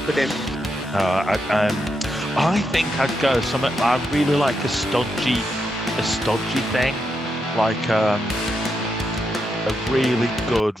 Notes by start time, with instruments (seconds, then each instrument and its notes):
Already playing: overdriven electric guitar D3 A3 D4
0.12 picked electric bass D2, overdriven electric guitar D3 A3
0.29 picked electric bass B2, overdriven electric guitar D3 A3, snare, open hi-hat
0.47 picked electric bass D2, overdriven electric guitar D3 A3, kick
0.64 picked electric bass D2, overdriven electric guitar D3 A3 D4, kick, open hi-hat
0.81 picked electric bass D2, overdriven electric guitar D3 A3
0.99 picked electric bass D2, overdriven electric guitar D3 A3, snare, open hi-hat
1.16 picked electric bass D2, overdriven electric guitar D3 A3
1.32 picked electric bass D2, overdriven electric guitar D3 A3 D4, kick, open hi-hat
1.50 picked electric bass D2, overdriven electric guitar D3 A3
1.68 picked electric bass D2, overdriven electric guitar D3 A3, snare, open hi-hat
1.86 overdriven electric guitar D3 A3, kick
2.04 picked electric bass A2, overdriven electric guitar D3 A3, kick, open hi-hat
2.21 picked electric bass D2, overdriven electric guitar D3 A3 D4
2.38 picked electric bass B1, overdriven electric guitar D3 A3, snare
2.55 picked electric bass B1, overdriven electric guitar D3 A3, floor tom
2.73 picked electric bass E1, overdriven electric guitar E2 B2 E3, kick, crash
2.91 picked electric bass E1, overdriven electric guitar E2 B2 E3
3.08 picked electric bass E1, overdriven electric guitar E2 B2 E3, snare, open hi-hat
3.25 overdriven electric guitar E2 B2 E3
3.30 distorted electric guitar E2
3.35 kick
3.42 picked electric bass E1, overdriven electric guitar E2 B2 E3, kick, open hi-hat
3.59 picked electric bass E1, overdriven electric guitar E2 B2 E3
3.77 picked electric bass E1, overdriven electric guitar E2 B2 E3, snare, open hi-hat
3.94 picked electric bass E1, overdriven electric guitar E2 B2 E3
4.05 kick
4.13 picked electric bass G1, overdriven electric guitar G2 D3 G3, kick, open hi-hat
4.30 overdriven electric guitar G2 D3 G3
4.47 picked electric bass E2, overdriven electric guitar G2 D3 G3, snare, open hi-hat
4.63 picked electric bass G1, overdriven electric guitar G2 D3 G3
4.68 distorted electric guitar G2
4.74 kick
4.80 overdriven electric guitar G2 D3 G3, picked electric bass G2, kick, open hi-hat
5.00 picked electric bass G1, overdriven electric guitar G2 D3 G3
5.16 picked electric bass G1, overdriven electric guitar G2 D3 G3, snare, open hi-hat
5.33 picked electric bass A1, overdriven electric guitar A2 E3 A3, kick, crash
5.39 distorted electric guitar A3
5.52 picked electric bass A1, overdriven electric guitar A2 E3 A3
5.68 picked electric bass A1, overdriven electric guitar A2 E3 A3
5.86 picked electric bass A1, overdriven electric guitar A2 E3 A3, snare, open hi-hat
6.03 overdriven electric guitar A2 E3 A3
6.13 kick
6.21 picked electric bass A1, overdriven electric guitar A2 E3 A3, kick, open hi-hat
6.37 picked electric bass A1, overdriven electric guitar A2 E3 A3
6.53 picked electric bass A1, overdriven electric guitar A2 E3 A3, snare, open hi-hat
6.71 picked electric bass A1, overdriven electric guitar A2 E3 A3
6.82 kick
6.88 overdriven electric guitar E2 B2 E3
7.07 overdriven electric guitar E2 B2 E3
7.25 overdriven electric guitar E2 B2 E3
7.41 overdriven electric guitar E2 B2 E3
7.46 distorted electric guitar E2
7.59 overdriven electric guitar E2 B2 E3
7.77 overdriven electric guitar E2 B2 E3
7.94 overdriven electric guitar E2 B2 E3
8.11 overdriven electric guitar E2 B2 E3
8.28 picked electric bass A1, overdriven electric guitar A2 E3 A3, kick, crash
8.35 distorted electric guitar A3
8.48 picked electric bass A1, kick
8.65 picked electric bass A1, snare, crash
8.81 picked electric bass A1, overdriven electric guitar A2 E3 A3
9.00 picked electric bass A1, kick, crash
9.18 picked electric bass A1, kick
9.33 picked electric bass A1, overdriven electric guitar A2 E3 A3, snare, crash
9.53 picked electric bass A1
9.68 picked electric bass A1, overdriven electric guitar A2 E3 A3, kick, crash
9.87 picked electric bass A1, kick
10.03 picked electric bass A1, snare, crash
10.20 picked electric bass A1, overdriven electric guitar A2 E3 A3
10.38 picked electric bass A1, kick, crash
10.56 picked electric bass A1, kick